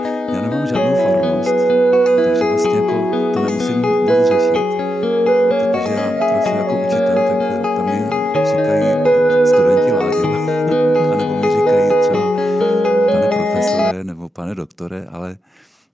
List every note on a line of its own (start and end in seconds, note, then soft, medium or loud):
0.00 0.28 B3 medium
0.00 0.75 G#4 medium
0.05 0.51 D#4 medium
0.28 1.23 B3 medium
0.52 0.80 D#4 soft
0.75 2.64 F#3 medium
0.75 1.46 G#4 medium
0.75 1.43 C#5 loud
0.99 2.17 E4 medium
1.23 1.69 B3 medium
1.46 1.93 G#4 medium
1.46 2.43 B4 loud
1.70 3.12 B3 medium
1.93 2.06 F#4 medium
2.06 2.40 G#4 medium
2.18 2.87 E4 medium
2.41 2.65 G#4 medium
2.41 2.90 G#4 loud
2.64 4.54 F#3 medium
2.64 3.36 G#4 medium
2.88 4.07 E4 medium
2.88 3.13 F#4 medium
3.12 3.59 B3 medium
3.12 3.59 G#4 medium
3.37 3.48 F#4 medium
3.48 3.83 G#4 medium
3.60 4.60 B3 medium
3.84 4.31 G#4 medium
3.84 4.11 G#4 medium
4.08 4.60 E4 medium
4.08 4.32 B4 medium
4.31 4.55 G#4 medium
4.31 4.58 B4 medium
4.55 6.44 F#3 medium
4.55 5.26 G#4 medium
4.55 4.79 G#4 medium
4.79 5.96 C#4 medium
4.79 5.05 G#4 medium
5.03 5.50 A#3 medium
5.03 5.29 A#4 medium
5.26 5.74 G#4 medium
5.26 5.52 B4 medium
5.51 6.91 A#3 medium
5.51 5.76 C#5 medium
5.74 5.86 F#4 medium
5.74 6.22 D#5 loud
5.86 6.20 G#4 medium
5.98 6.68 C#4 medium
6.20 6.46 G#4 medium
6.20 6.45 E5 loud
6.44 8.34 F#3 medium
6.44 7.16 G#4 medium
6.44 6.68 D#5 loud
6.67 7.86 C#4 medium
6.67 8.10 C#5 medium
6.92 7.39 A#3 medium
7.17 7.64 G#4 medium
7.40 8.39 A#3 medium
7.64 8.11 G#4 medium
7.88 8.39 C#4 medium
8.12 8.35 G#4 medium
8.34 10.23 D#3 medium
8.34 9.05 G#4 medium
8.34 9.01 C#5 loud
8.58 9.76 D#4 medium
8.81 9.29 B3 medium
9.05 9.53 G#4 medium
9.05 10.02 B4 loud
9.30 10.70 B3 medium
9.53 10.00 G#4 medium
9.77 10.47 D#4 medium
10.01 10.12 F#4 medium
10.01 10.47 G#4 medium
10.12 10.23 G#4 medium
10.24 12.13 D#3 medium
10.24 10.95 G#4 medium
10.47 11.66 D#4 medium
10.47 10.73 A#4 medium
10.71 11.18 B3 medium
10.71 11.19 B4 medium
10.96 11.43 G#4 medium
11.19 12.19 B3 medium
11.43 11.67 G#4 medium
11.43 11.90 G#4 medium
11.66 12.19 D#4 medium
11.66 11.89 B4 medium
11.90 12.14 G#4 medium
11.90 12.15 B4 medium
12.14 13.91 F#3 medium
12.14 12.37 G#4 medium
12.14 12.85 G#4 medium
12.37 13.55 C#4 medium
12.37 12.62 G#4 medium
12.61 13.08 G#3 medium
12.61 12.83 A#4 medium
12.84 13.31 G#4 medium
12.84 13.09 B4 loud
13.08 13.91 G#3 medium
13.08 13.32 C#5 loud
13.30 13.79 G#4 medium
13.30 13.80 D#5 loud
13.56 13.67 B3 medium
13.67 13.91 C#4 soft
13.79 13.91 G#4 medium
13.79 13.91 E5 loud